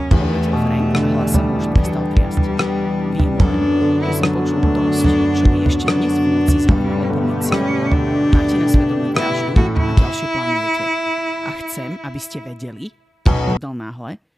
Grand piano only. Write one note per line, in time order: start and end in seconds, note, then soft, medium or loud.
0.00 0.13 F#2 medium
0.00 0.13 F#3 soft
0.00 0.13 A#3 soft
0.00 0.13 C#4 soft
0.11 3.36 E2 medium
0.53 2.13 B2 soft
0.94 2.54 D3 medium
1.35 2.95 G3 medium
3.40 6.65 F#2 medium
3.82 5.42 D3 soft
4.23 5.83 F#3 soft
4.64 6.24 A3 soft
6.70 9.53 G2 medium
7.10 7.91 D3 soft
7.52 9.12 G3 medium
7.93 9.53 D3 medium
9.57 9.96 A2 medium
13.26 13.57 B1 medium
13.26 13.57 B2 medium
13.47 13.57 F#3 soft